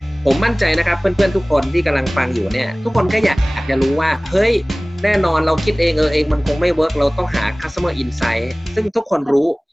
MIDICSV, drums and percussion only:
0, 0, Header, 1, 2, 480
1, 0, Start_track
1, 0, Key_signature, -1, "minor"
1, 0, Tempo, 439883
1, 1775, Time_signature, 4, 2, 24, 8
1, 9691, End_track
2, 0, Start_track
2, 0, Title_t, "Drums"
2, 328, Note_on_c, 9, 36, 20
2, 334, Note_on_c, 9, 38, 75
2, 334, Note_on_c, 9, 44, 55
2, 334, Note_on_c, 9, 51, 84
2, 438, Note_off_c, 9, 36, 0
2, 443, Note_off_c, 9, 38, 0
2, 443, Note_off_c, 9, 44, 0
2, 443, Note_off_c, 9, 51, 0
2, 640, Note_on_c, 9, 51, 55
2, 750, Note_off_c, 9, 51, 0
2, 805, Note_on_c, 9, 51, 66
2, 808, Note_on_c, 9, 36, 29
2, 914, Note_off_c, 9, 51, 0
2, 917, Note_off_c, 9, 36, 0
2, 1291, Note_on_c, 9, 36, 22
2, 1297, Note_on_c, 9, 38, 80
2, 1297, Note_on_c, 9, 44, 61
2, 1297, Note_on_c, 9, 51, 77
2, 1400, Note_off_c, 9, 36, 0
2, 1406, Note_off_c, 9, 38, 0
2, 1406, Note_off_c, 9, 44, 0
2, 1406, Note_off_c, 9, 51, 0
2, 1770, Note_on_c, 9, 36, 23
2, 1772, Note_on_c, 9, 51, 67
2, 1879, Note_off_c, 9, 36, 0
2, 1881, Note_off_c, 9, 51, 0
2, 2250, Note_on_c, 9, 36, 26
2, 2252, Note_on_c, 9, 38, 73
2, 2252, Note_on_c, 9, 44, 64
2, 2252, Note_on_c, 9, 51, 74
2, 2359, Note_off_c, 9, 36, 0
2, 2361, Note_off_c, 9, 38, 0
2, 2361, Note_off_c, 9, 44, 0
2, 2361, Note_off_c, 9, 51, 0
2, 2569, Note_on_c, 9, 51, 52
2, 2679, Note_off_c, 9, 51, 0
2, 2731, Note_on_c, 9, 36, 26
2, 2737, Note_on_c, 9, 51, 56
2, 2840, Note_off_c, 9, 36, 0
2, 2846, Note_off_c, 9, 51, 0
2, 3217, Note_on_c, 9, 44, 59
2, 3217, Note_on_c, 9, 48, 50
2, 3326, Note_off_c, 9, 44, 0
2, 3326, Note_off_c, 9, 48, 0
2, 3371, Note_on_c, 9, 38, 68
2, 3481, Note_off_c, 9, 38, 0
2, 3531, Note_on_c, 9, 38, 87
2, 3640, Note_off_c, 9, 38, 0
2, 3686, Note_on_c, 9, 36, 68
2, 3690, Note_on_c, 9, 49, 75
2, 3795, Note_off_c, 9, 36, 0
2, 3799, Note_off_c, 9, 49, 0
2, 4163, Note_on_c, 9, 36, 22
2, 4164, Note_on_c, 9, 38, 73
2, 4164, Note_on_c, 9, 44, 58
2, 4164, Note_on_c, 9, 51, 69
2, 4272, Note_off_c, 9, 36, 0
2, 4273, Note_off_c, 9, 38, 0
2, 4273, Note_off_c, 9, 44, 0
2, 4273, Note_off_c, 9, 51, 0
2, 4643, Note_on_c, 9, 36, 21
2, 4645, Note_on_c, 9, 51, 62
2, 4752, Note_off_c, 9, 36, 0
2, 4754, Note_off_c, 9, 51, 0
2, 5124, Note_on_c, 9, 36, 23
2, 5125, Note_on_c, 9, 38, 70
2, 5125, Note_on_c, 9, 44, 54
2, 5125, Note_on_c, 9, 51, 62
2, 5233, Note_off_c, 9, 36, 0
2, 5234, Note_off_c, 9, 38, 0
2, 5234, Note_off_c, 9, 44, 0
2, 5234, Note_off_c, 9, 51, 0
2, 5436, Note_on_c, 9, 51, 43
2, 5545, Note_off_c, 9, 51, 0
2, 5603, Note_on_c, 9, 36, 19
2, 5605, Note_on_c, 9, 51, 61
2, 5712, Note_off_c, 9, 36, 0
2, 5715, Note_off_c, 9, 51, 0
2, 6085, Note_on_c, 9, 36, 26
2, 6087, Note_on_c, 9, 38, 73
2, 6087, Note_on_c, 9, 44, 53
2, 6087, Note_on_c, 9, 51, 76
2, 6194, Note_off_c, 9, 36, 0
2, 6196, Note_off_c, 9, 38, 0
2, 6196, Note_off_c, 9, 44, 0
2, 6196, Note_off_c, 9, 51, 0
2, 6402, Note_on_c, 9, 51, 47
2, 6511, Note_off_c, 9, 51, 0
2, 6567, Note_on_c, 9, 36, 23
2, 6572, Note_on_c, 9, 38, 36
2, 6572, Note_on_c, 9, 51, 57
2, 6676, Note_off_c, 9, 36, 0
2, 6682, Note_off_c, 9, 38, 0
2, 6682, Note_off_c, 9, 51, 0
2, 6879, Note_on_c, 9, 36, 50
2, 6988, Note_off_c, 9, 36, 0
2, 7048, Note_on_c, 9, 36, 25
2, 7051, Note_on_c, 9, 38, 67
2, 7051, Note_on_c, 9, 44, 55
2, 7051, Note_on_c, 9, 51, 64
2, 7157, Note_off_c, 9, 36, 0
2, 7160, Note_off_c, 9, 38, 0
2, 7160, Note_off_c, 9, 44, 0
2, 7160, Note_off_c, 9, 51, 0
2, 7524, Note_on_c, 9, 51, 68
2, 7527, Note_on_c, 9, 36, 22
2, 7633, Note_off_c, 9, 51, 0
2, 7637, Note_off_c, 9, 36, 0
2, 8009, Note_on_c, 9, 36, 21
2, 8010, Note_on_c, 9, 38, 76
2, 8010, Note_on_c, 9, 44, 65
2, 8010, Note_on_c, 9, 51, 66
2, 8118, Note_off_c, 9, 36, 0
2, 8120, Note_off_c, 9, 38, 0
2, 8120, Note_off_c, 9, 44, 0
2, 8120, Note_off_c, 9, 51, 0
2, 8315, Note_on_c, 9, 51, 46
2, 8424, Note_off_c, 9, 51, 0
2, 8485, Note_on_c, 9, 51, 66
2, 8488, Note_on_c, 9, 36, 17
2, 8594, Note_off_c, 9, 51, 0
2, 8597, Note_off_c, 9, 36, 0
2, 8972, Note_on_c, 9, 36, 19
2, 8972, Note_on_c, 9, 38, 68
2, 8972, Note_on_c, 9, 44, 58
2, 8972, Note_on_c, 9, 51, 74
2, 9081, Note_off_c, 9, 36, 0
2, 9081, Note_off_c, 9, 38, 0
2, 9081, Note_off_c, 9, 44, 0
2, 9081, Note_off_c, 9, 51, 0
2, 9280, Note_on_c, 9, 51, 50
2, 9389, Note_off_c, 9, 51, 0
2, 9451, Note_on_c, 9, 36, 25
2, 9452, Note_on_c, 9, 51, 61
2, 9560, Note_off_c, 9, 36, 0
2, 9561, Note_off_c, 9, 51, 0
2, 9691, End_track
0, 0, End_of_file